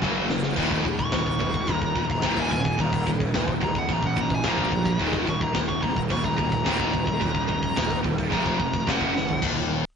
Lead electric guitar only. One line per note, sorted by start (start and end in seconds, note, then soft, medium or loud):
0.99 1.72 C#6 loud
1.72 2.07 A#5 loud
2.12 2.38 A#5 medium
2.41 2.51 G#5 loud
2.52 2.79 G#5 loud
2.81 3.07 A#5 loud
3.64 3.76 A#5 loud
3.79 3.91 F#5 loud
3.93 4.04 A#5 loud
4.06 4.18 F#5 medium
4.21 4.32 A#5 medium
4.35 4.46 G#5 medium
4.49 5.00 A#5 loud
5.30 5.42 C#6 loud
5.42 5.55 A#5 medium
5.68 5.82 C#6 loud
5.83 5.96 A#5 loud
6.12 6.24 C#6 loud
6.25 6.36 A#5 loud
6.37 8.00 A#5 loud
8.33 8.86 A#5 loud
8.90 9.42 F#5 loud